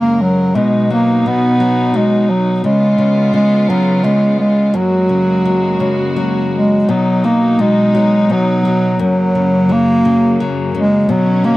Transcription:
0.00 0.54 F#2 medium
0.00 0.53 C#3 medium
0.00 0.55 F#3 medium
0.00 0.53 G#3 medium
0.00 0.23 A#3 medium
0.00 0.55 A#4 medium
0.21 0.57 F#3 medium
0.55 1.25 B2 medium
0.55 2.64 B2 medium
0.55 2.63 F#3 medium
0.55 0.91 G#3 medium
0.55 2.64 D#4 medium
0.90 1.59 F#3 soft
0.90 1.29 A#3 medium
1.26 1.93 B2 soft
1.26 1.97 B3 medium
1.60 2.61 F#3 medium
1.94 2.62 B2 soft
1.94 2.32 G#3 medium
2.30 2.64 F#3 medium
2.64 2.97 C#3 medium
2.64 4.74 C#3 medium
2.64 3.30 G#3 medium
2.64 4.73 B3 medium
2.64 4.73 F4 medium
2.98 3.32 C#3 soft
3.34 3.69 C#3 medium
3.34 3.71 G#3 medium
3.69 4.03 C#3 medium
3.69 4.06 F#3 medium
4.04 4.73 C#3 soft
4.04 4.39 G#3 medium
4.40 4.77 G#3 medium
4.74 6.84 F#2 medium
4.74 6.17 F#3 medium
4.74 6.86 G#3 medium
4.74 6.86 A#3 medium
4.74 6.86 F#4 medium
5.09 5.79 C#3 soft
5.45 6.15 F#3 soft
5.80 6.85 C#3 medium
6.16 6.86 F#3 soft
6.54 6.91 G#3 medium
6.88 8.97 B2 medium
6.88 7.58 B2 medium
6.88 8.97 F#3 medium
6.88 7.27 F#3 medium
6.88 8.97 D#4 medium
7.24 7.94 F#3 soft
7.24 7.62 A#3 medium
7.59 8.28 B2 medium
7.59 8.34 G#3 medium
7.95 8.64 F#3 medium
8.30 8.98 B2 soft
8.30 9.01 F#3 medium
8.65 8.99 F#3 medium
8.99 11.05 F#2 medium
8.99 11.07 F#2 medium
8.99 11.07 C#3 medium
8.99 9.74 F#3 medium
8.99 11.07 A#3 medium
9.35 10.04 C#3 soft
9.69 10.39 F#3 medium
9.69 10.49 A#3 loud
10.05 10.73 C#3 medium
10.40 11.07 F#3 soft
10.75 11.08 C#3 medium
10.75 11.12 G#3 medium
11.09 11.56 B2 medium
11.09 11.56 D3 medium
11.09 11.47 F#3 medium
11.09 11.56 C#4 medium
11.44 11.56 F#3 soft
11.44 11.56 A#3 medium

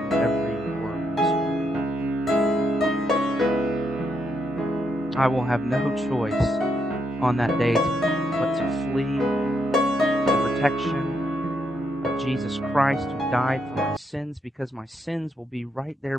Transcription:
0.00 0.11 C#2 medium
0.00 0.13 C#3 medium
0.00 0.14 G#3 medium
0.00 0.14 B3 soft
0.00 0.14 C#4 medium
0.00 0.13 D#4 medium
0.00 0.11 G#4 soft
0.00 0.11 B4 medium
0.00 0.14 C#5 medium
0.00 0.12 D#5 medium
0.11 1.70 C#2 medium
0.11 1.15 E4 medium
0.11 1.15 G#4 medium
0.11 1.16 B4 medium
0.11 1.15 E5 loud
0.38 0.92 C#3 medium
0.66 1.19 E3 medium
0.93 1.45 C#3 medium
1.17 1.73 E3 medium
1.17 1.57 G#4 medium
1.17 1.56 E5 medium
1.17 1.56 G#5 medium
1.46 1.73 C#3 medium
1.75 3.38 C#2 medium
2.01 2.56 C#3 medium
2.27 2.82 G#3 medium
2.27 2.81 E4 medium
2.27 2.81 G#4 medium
2.27 2.86 E5 loud
2.58 3.11 C#3 medium
2.81 3.39 G#3 medium
2.81 3.10 D#4 medium
2.81 3.12 D#5 loud
3.10 3.40 C#3 medium
3.10 3.39 C#4 medium
3.10 3.38 C#5 medium
3.39 5.12 C#2 medium
3.39 4.53 B3 medium
3.39 4.53 E4 medium
3.39 4.53 G#4 medium
3.39 4.53 B4 medium
3.69 4.26 C#3 medium
3.99 4.55 E3 medium
4.27 4.85 C#3 medium
4.57 5.14 E3 soft
4.57 4.99 G#3 soft
4.57 4.99 E4 soft
4.57 4.99 G#4 medium
4.87 5.15 C#3 soft
5.15 6.87 C#2 medium
5.44 6.01 C#3 medium
5.72 6.30 G#3 medium
5.72 6.29 D#4 medium
5.72 6.29 G#4 soft
5.72 6.33 D#5 medium
6.02 6.58 C#3 medium
6.31 6.89 G#3 medium
6.31 6.59 E4 medium
6.31 6.62 E5 medium
6.60 6.89 C#3 medium
6.60 6.89 F#4 medium
6.60 6.88 F#5 medium
6.90 8.56 C#2 medium
7.18 7.74 C#3 medium
7.47 8.01 E3 medium
7.47 7.76 C#4 medium
7.47 7.74 C#5 medium
7.75 8.30 C#3 medium
7.75 8.05 C#5 loud
7.80 8.04 C#4 medium
8.02 8.58 E3 medium
8.02 8.29 D#5 medium
8.08 8.32 D#4 medium
8.32 8.59 C#3 medium
8.32 8.60 E4 medium
8.32 8.59 E5 medium
8.60 10.23 C#2 medium
8.88 9.42 C#3 medium
9.17 9.69 G#3 medium
9.17 9.69 B3 medium
9.17 9.69 G#4 medium
9.17 9.75 B4 medium
9.44 9.97 C#3 medium
9.71 10.25 G#3 medium
9.71 9.99 C#4 medium
9.71 10.01 C#5 loud
9.99 10.26 C#3 medium
9.99 10.26 D#4 medium
9.99 10.25 D#5 loud
10.26 11.99 C#2 medium
10.26 11.40 C#4 medium
10.26 11.40 E4 medium
10.26 11.40 G#4 medium
10.26 11.39 C#5 medium
10.56 11.12 C#3 medium
10.85 11.42 E3 medium
11.14 11.73 C#3 medium
11.43 12.02 E3 medium
11.74 12.03 C#3 medium
12.05 13.74 C#2 medium
12.05 12.89 G#4 soft
12.05 12.66 C#5 medium
12.34 13.45 G#2 soft
12.62 13.17 C#3 soft
12.62 12.90 D#5 medium
12.91 13.97 D#3 medium
12.91 13.22 F#5 medium
13.19 13.97 C#3 soft
13.19 13.49 G#5 medium
13.48 13.78 F#5 medium
13.76 13.97 G#1 medium
13.76 13.97 C#5 medium
13.76 13.97 D#5 medium
13.76 13.97 G#5 medium

